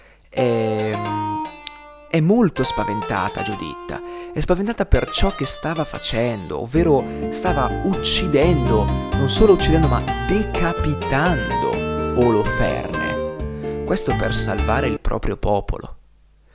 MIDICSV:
0, 0, Header, 1, 4, 480
1, 0, Start_track
1, 0, Tempo, 474684
1, 102, Time_signature, 7, 3, 24, 8
1, 15136, End_track
2, 0, Start_track
2, 0, Title_t, "Bouzouki"
2, 0, Program_c, 0, 25
2, 374, Note_on_c, 0, 60, 69
2, 798, Note_on_c, 0, 62, 70
2, 810, Note_off_c, 0, 60, 0
2, 941, Note_off_c, 0, 62, 0
2, 945, Note_on_c, 0, 65, 86
2, 1064, Note_on_c, 0, 63, 77
2, 1078, Note_off_c, 0, 65, 0
2, 1461, Note_off_c, 0, 63, 0
2, 1465, Note_on_c, 0, 62, 59
2, 2090, Note_off_c, 0, 62, 0
2, 2588, Note_on_c, 0, 72, 58
2, 2659, Note_off_c, 0, 72, 0
2, 2663, Note_on_c, 0, 70, 82
2, 3050, Note_off_c, 0, 70, 0
2, 3054, Note_on_c, 0, 69, 78
2, 3195, Note_off_c, 0, 69, 0
2, 3199, Note_on_c, 0, 70, 68
2, 3294, Note_off_c, 0, 70, 0
2, 3312, Note_on_c, 0, 69, 67
2, 3414, Note_off_c, 0, 69, 0
2, 3416, Note_on_c, 0, 67, 69
2, 3548, Note_off_c, 0, 67, 0
2, 3560, Note_on_c, 0, 65, 65
2, 4369, Note_off_c, 0, 65, 0
2, 5001, Note_on_c, 0, 77, 83
2, 5127, Note_off_c, 0, 77, 0
2, 5131, Note_on_c, 0, 75, 75
2, 5232, Note_off_c, 0, 75, 0
2, 5236, Note_on_c, 0, 77, 75
2, 5305, Note_off_c, 0, 77, 0
2, 5317, Note_on_c, 0, 77, 53
2, 5350, Note_off_c, 0, 77, 0
2, 5355, Note_on_c, 0, 75, 68
2, 5486, Note_off_c, 0, 75, 0
2, 5495, Note_on_c, 0, 74, 72
2, 5812, Note_off_c, 0, 74, 0
2, 5824, Note_on_c, 0, 74, 74
2, 6009, Note_off_c, 0, 74, 0
2, 6013, Note_on_c, 0, 62, 61
2, 6549, Note_off_c, 0, 62, 0
2, 7538, Note_on_c, 0, 67, 69
2, 7989, Note_off_c, 0, 67, 0
2, 8020, Note_on_c, 0, 69, 75
2, 8507, Note_off_c, 0, 69, 0
2, 8511, Note_on_c, 0, 65, 82
2, 8756, Note_off_c, 0, 65, 0
2, 8760, Note_on_c, 0, 63, 66
2, 8977, Note_off_c, 0, 63, 0
2, 8981, Note_on_c, 0, 65, 71
2, 9207, Note_off_c, 0, 65, 0
2, 9222, Note_on_c, 0, 67, 74
2, 9459, Note_off_c, 0, 67, 0
2, 9463, Note_on_c, 0, 65, 75
2, 9687, Note_off_c, 0, 65, 0
2, 9700, Note_on_c, 0, 67, 81
2, 9934, Note_off_c, 0, 67, 0
2, 9938, Note_on_c, 0, 65, 79
2, 10098, Note_off_c, 0, 65, 0
2, 10111, Note_on_c, 0, 69, 67
2, 10184, Note_off_c, 0, 69, 0
2, 10190, Note_on_c, 0, 67, 88
2, 10658, Note_off_c, 0, 67, 0
2, 10662, Note_on_c, 0, 69, 90
2, 11109, Note_off_c, 0, 69, 0
2, 11139, Note_on_c, 0, 70, 86
2, 11378, Note_off_c, 0, 70, 0
2, 11382, Note_on_c, 0, 72, 91
2, 11605, Note_off_c, 0, 72, 0
2, 11633, Note_on_c, 0, 70, 92
2, 11855, Note_off_c, 0, 70, 0
2, 11859, Note_on_c, 0, 69, 89
2, 12307, Note_off_c, 0, 69, 0
2, 12350, Note_on_c, 0, 70, 76
2, 12593, Note_off_c, 0, 70, 0
2, 12599, Note_on_c, 0, 72, 87
2, 12835, Note_off_c, 0, 72, 0
2, 12839, Note_on_c, 0, 74, 81
2, 13054, Note_off_c, 0, 74, 0
2, 13081, Note_on_c, 0, 72, 85
2, 13406, Note_off_c, 0, 72, 0
2, 14256, Note_on_c, 0, 67, 82
2, 14742, Note_off_c, 0, 67, 0
2, 14746, Note_on_c, 0, 69, 91
2, 15136, Note_off_c, 0, 69, 0
2, 15136, End_track
3, 0, Start_track
3, 0, Title_t, "Nylon-string guitar"
3, 0, Program_c, 1, 24
3, 6826, Note_on_c, 1, 50, 56
3, 7060, Note_on_c, 1, 57, 48
3, 7065, Note_on_c, 1, 62, 39
3, 7069, Note_on_c, 1, 65, 46
3, 7285, Note_off_c, 1, 62, 0
3, 7286, Note_off_c, 1, 57, 0
3, 7287, Note_off_c, 1, 65, 0
3, 7293, Note_off_c, 1, 50, 0
3, 7296, Note_on_c, 1, 57, 43
3, 7299, Note_on_c, 1, 62, 37
3, 7305, Note_on_c, 1, 65, 45
3, 7528, Note_off_c, 1, 57, 0
3, 7540, Note_on_c, 1, 57, 66
3, 7685, Note_off_c, 1, 62, 0
3, 7687, Note_off_c, 1, 65, 0
3, 7770, Note_off_c, 1, 57, 0
3, 7781, Note_on_c, 1, 57, 44
3, 7786, Note_on_c, 1, 62, 45
3, 7787, Note_on_c, 1, 65, 55
3, 8024, Note_on_c, 1, 50, 64
3, 8168, Note_off_c, 1, 57, 0
3, 8169, Note_off_c, 1, 62, 0
3, 8171, Note_off_c, 1, 65, 0
3, 8253, Note_on_c, 1, 57, 42
3, 8258, Note_on_c, 1, 62, 41
3, 8260, Note_on_c, 1, 65, 49
3, 8451, Note_off_c, 1, 57, 0
3, 8453, Note_off_c, 1, 62, 0
3, 8455, Note_off_c, 1, 65, 0
3, 8491, Note_off_c, 1, 50, 0
3, 8503, Note_on_c, 1, 48, 57
3, 8739, Note_on_c, 1, 55, 50
3, 8744, Note_on_c, 1, 60, 44
3, 8750, Note_on_c, 1, 63, 55
3, 8970, Note_off_c, 1, 48, 0
3, 8975, Note_off_c, 1, 55, 0
3, 8977, Note_off_c, 1, 60, 0
3, 8983, Note_off_c, 1, 63, 0
3, 8987, Note_on_c, 1, 55, 43
3, 8990, Note_on_c, 1, 60, 40
3, 8995, Note_on_c, 1, 63, 48
3, 9209, Note_off_c, 1, 55, 0
3, 9221, Note_on_c, 1, 55, 65
3, 9371, Note_off_c, 1, 60, 0
3, 9376, Note_off_c, 1, 63, 0
3, 9448, Note_off_c, 1, 55, 0
3, 9459, Note_on_c, 1, 55, 50
3, 9464, Note_on_c, 1, 60, 45
3, 9465, Note_on_c, 1, 63, 55
3, 9705, Note_on_c, 1, 48, 66
3, 9846, Note_off_c, 1, 55, 0
3, 9848, Note_off_c, 1, 60, 0
3, 9848, Note_off_c, 1, 63, 0
3, 9941, Note_on_c, 1, 55, 42
3, 9942, Note_on_c, 1, 60, 43
3, 9947, Note_on_c, 1, 63, 48
3, 10134, Note_off_c, 1, 60, 0
3, 10135, Note_off_c, 1, 55, 0
3, 10138, Note_off_c, 1, 63, 0
3, 10170, Note_off_c, 1, 48, 0
3, 10180, Note_on_c, 1, 58, 56
3, 10410, Note_on_c, 1, 68, 51
3, 10418, Note_on_c, 1, 70, 40
3, 10423, Note_on_c, 1, 74, 54
3, 10643, Note_off_c, 1, 68, 0
3, 10644, Note_off_c, 1, 58, 0
3, 10645, Note_off_c, 1, 74, 0
3, 10647, Note_on_c, 1, 65, 45
3, 10656, Note_on_c, 1, 58, 41
3, 10661, Note_on_c, 1, 74, 52
3, 10804, Note_off_c, 1, 70, 0
3, 10888, Note_on_c, 1, 53, 59
3, 11037, Note_off_c, 1, 65, 0
3, 11043, Note_off_c, 1, 58, 0
3, 11044, Note_off_c, 1, 74, 0
3, 11128, Note_on_c, 1, 68, 48
3, 11134, Note_on_c, 1, 70, 44
3, 11139, Note_on_c, 1, 74, 52
3, 11361, Note_off_c, 1, 53, 0
3, 11379, Note_on_c, 1, 58, 65
3, 11518, Note_off_c, 1, 68, 0
3, 11521, Note_off_c, 1, 70, 0
3, 11524, Note_off_c, 1, 74, 0
3, 11616, Note_on_c, 1, 68, 44
3, 11622, Note_on_c, 1, 70, 44
3, 11627, Note_on_c, 1, 74, 51
3, 11811, Note_off_c, 1, 68, 0
3, 11814, Note_off_c, 1, 70, 0
3, 11817, Note_off_c, 1, 74, 0
3, 11846, Note_off_c, 1, 58, 0
3, 11866, Note_on_c, 1, 51, 60
3, 12108, Note_on_c, 1, 63, 46
3, 12114, Note_on_c, 1, 67, 43
3, 12115, Note_on_c, 1, 70, 51
3, 12329, Note_off_c, 1, 51, 0
3, 12333, Note_off_c, 1, 63, 0
3, 12338, Note_off_c, 1, 67, 0
3, 12340, Note_off_c, 1, 70, 0
3, 12345, Note_on_c, 1, 63, 47
3, 12350, Note_on_c, 1, 67, 38
3, 12353, Note_on_c, 1, 70, 47
3, 12595, Note_on_c, 1, 58, 66
3, 12727, Note_off_c, 1, 63, 0
3, 12730, Note_off_c, 1, 67, 0
3, 12732, Note_off_c, 1, 70, 0
3, 12827, Note_on_c, 1, 63, 45
3, 12835, Note_on_c, 1, 67, 47
3, 12840, Note_on_c, 1, 70, 51
3, 13054, Note_off_c, 1, 58, 0
3, 13077, Note_on_c, 1, 51, 61
3, 13208, Note_off_c, 1, 63, 0
3, 13213, Note_off_c, 1, 67, 0
3, 13215, Note_off_c, 1, 70, 0
3, 13303, Note_on_c, 1, 63, 45
3, 13307, Note_on_c, 1, 67, 41
3, 13311, Note_on_c, 1, 70, 43
3, 13494, Note_off_c, 1, 63, 0
3, 13496, Note_off_c, 1, 67, 0
3, 13498, Note_off_c, 1, 70, 0
3, 13534, Note_off_c, 1, 51, 0
3, 13542, Note_on_c, 1, 50, 55
3, 13782, Note_on_c, 1, 62, 42
3, 13785, Note_on_c, 1, 65, 39
3, 13789, Note_on_c, 1, 69, 50
3, 14004, Note_off_c, 1, 62, 0
3, 14007, Note_off_c, 1, 50, 0
3, 14013, Note_off_c, 1, 65, 0
3, 14015, Note_off_c, 1, 69, 0
3, 14017, Note_on_c, 1, 62, 42
3, 14024, Note_on_c, 1, 65, 40
3, 14029, Note_on_c, 1, 69, 51
3, 14274, Note_on_c, 1, 57, 62
3, 14402, Note_off_c, 1, 62, 0
3, 14407, Note_off_c, 1, 65, 0
3, 14408, Note_off_c, 1, 69, 0
3, 14506, Note_on_c, 1, 62, 50
3, 14515, Note_on_c, 1, 65, 43
3, 14519, Note_on_c, 1, 69, 55
3, 14732, Note_off_c, 1, 57, 0
3, 14752, Note_on_c, 1, 50, 65
3, 14887, Note_off_c, 1, 62, 0
3, 14892, Note_off_c, 1, 65, 0
3, 14895, Note_off_c, 1, 69, 0
3, 14993, Note_on_c, 1, 62, 43
3, 14997, Note_on_c, 1, 65, 39
3, 15002, Note_on_c, 1, 69, 44
3, 15136, Note_off_c, 1, 50, 0
3, 15136, Note_off_c, 1, 62, 0
3, 15136, Note_off_c, 1, 65, 0
3, 15136, Note_off_c, 1, 69, 0
3, 15136, End_track
4, 0, Start_track
4, 0, Title_t, "Upright bass"
4, 0, Program_c, 2, 32
4, 6825, Note_on_c, 2, 38, 93
4, 7330, Note_off_c, 2, 38, 0
4, 7551, Note_on_c, 2, 33, 81
4, 7886, Note_off_c, 2, 33, 0
4, 8030, Note_on_c, 2, 38, 81
4, 8365, Note_off_c, 2, 38, 0
4, 8509, Note_on_c, 2, 36, 96
4, 9012, Note_off_c, 2, 36, 0
4, 9230, Note_on_c, 2, 43, 99
4, 9564, Note_off_c, 2, 43, 0
4, 9708, Note_on_c, 2, 36, 79
4, 10043, Note_off_c, 2, 36, 0
4, 10187, Note_on_c, 2, 34, 91
4, 10690, Note_off_c, 2, 34, 0
4, 10910, Note_on_c, 2, 41, 92
4, 11243, Note_off_c, 2, 41, 0
4, 11385, Note_on_c, 2, 34, 80
4, 11720, Note_off_c, 2, 34, 0
4, 11863, Note_on_c, 2, 39, 94
4, 12366, Note_off_c, 2, 39, 0
4, 12584, Note_on_c, 2, 34, 92
4, 12919, Note_off_c, 2, 34, 0
4, 13061, Note_on_c, 2, 39, 78
4, 13396, Note_off_c, 2, 39, 0
4, 13543, Note_on_c, 2, 38, 90
4, 14046, Note_off_c, 2, 38, 0
4, 14260, Note_on_c, 2, 33, 91
4, 14595, Note_off_c, 2, 33, 0
4, 14739, Note_on_c, 2, 38, 85
4, 15075, Note_off_c, 2, 38, 0
4, 15136, End_track
0, 0, End_of_file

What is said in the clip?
eh, è molto spaventata Giuditta, è spaventata per ciò che stava facendo, ovvero stava uccidendo, non solo uccidendo, ma decapitando Oloferne. Questo per salvare il proprio popolo.